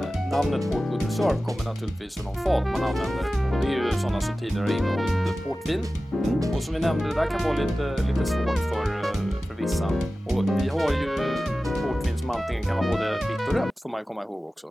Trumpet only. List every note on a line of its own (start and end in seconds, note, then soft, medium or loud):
2.36 2.50 F4 medium
2.48 2.64 D#4 medium
2.64 2.79 G4 loud
2.77 2.93 C5 loud
2.94 3.09 A4 medium
3.07 3.22 A#4 medium
3.23 3.37 G#4 medium
3.36 3.51 G4 medium
3.51 3.66 F4 medium
3.64 3.81 G4 medium
3.80 3.95 G#4 loud
3.93 4.09 F4 medium
4.10 4.20 E4 medium
4.22 4.32 D#4 medium
4.68 4.83 A#4 medium
4.82 4.97 C5 loud
4.97 5.35 A#4 loud
7.00 7.14 G#4 medium
7.12 7.29 A#4 medium
7.30 7.67 F4 loud
8.30 8.45 D#5 medium
8.46 8.59 C#5 loud
8.57 8.74 A#4 medium
8.74 8.88 A4 medium
8.87 9.02 G#4 medium
9.03 9.10 C#5 loud
10.78 10.90 A#4 loud
10.89 11.06 C5 loud
11.06 11.20 C#5 loud
11.19 11.50 D#5 loud
11.48 11.64 C#5 medium
11.65 12.02 B4 medium
12.36 12.51 E5 medium
12.53 12.66 G#4 medium
12.65 12.80 B4 medium
12.81 12.95 D#5 loud
12.93 13.11 E5 loud
13.10 13.24 D#5 loud
13.22 13.38 C#5 medium
13.38 13.53 B4 loud
13.52 13.63 A#4 medium
13.62 13.70 B4 loud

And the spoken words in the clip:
namnet Portwood Reserve kommer naturligtvis från de fat man använder. Och det är ju sådana som tidigare har innehållit eh, portvin. Mm. Och som vi nämnde, det där kan vara lite, lite svårt för, eh, för vissa. Och vi har ju portvin som antingen kan vara både vitt och rött får man ju komma ihåg också.